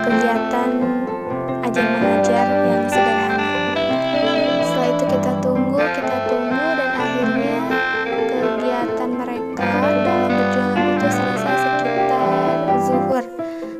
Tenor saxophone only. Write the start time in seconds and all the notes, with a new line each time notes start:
0.09 C4
0.34 A3
1.76 F3
2.22 G3
2.92 D4
3.29 C4
3.38 D4
3.75 E4
5.79 F3
6.01 A3
6.51 C4
6.99 D4
7.23 C4
7.36 A#3
7.59 A3
7.70 C4
8.05 A#3
8.42 A3
8.57 A3
9.60 F3
9.82 A3
10.29 B3
10.75 D4
10.97 C4
11.12 B3
11.37 A3
11.47 C4
11.84 A#3
12.18 A3
12.31 A3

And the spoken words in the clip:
kegiatan ajar mengajar yang sederhana. Setelah itu kita tunggu, kita tunggu dan akhirnya kegiatan mereka dalam berjualan itu selesai sekitar zuhur.